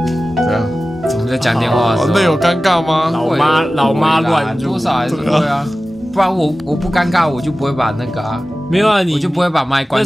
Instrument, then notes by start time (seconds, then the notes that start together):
felt piano
Already playing: E2 B2 E3 B3 A4 B4 F#5 G#5
0.03 B2
0.37 B3 B4 F#5
0.70 E3
1.03 C3 G4 E5
1.40 E3
1.71 E4 F#4 D5
2.05 C4
2.40 C3 G4 E5
2.75 E3
3.10 E4
3.45 C4 D4 B4
3.81 A2 E4 A4
4.18 A3
4.54 B3
4.90 E3
5.24 A2
5.64 A3
6.00 B3
6.35 E3
6.72 G2 D5
6.93 B3 B5
7.16 D3 D5
7.38 E3 E5
7.62 D3 D5
7.83 D4 B5
8.07 D3 D5
8.30 B3 B5
8.51 D3 D5
8.73 E3 E5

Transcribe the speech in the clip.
怎样？我们在讲电话的时候，，哦那有尴尬吗？老妈老妈乱入多，少还是会啊，不然我我不尴尬，我就不会把那个啊，没有啊，你我就不会把麦关掉啊。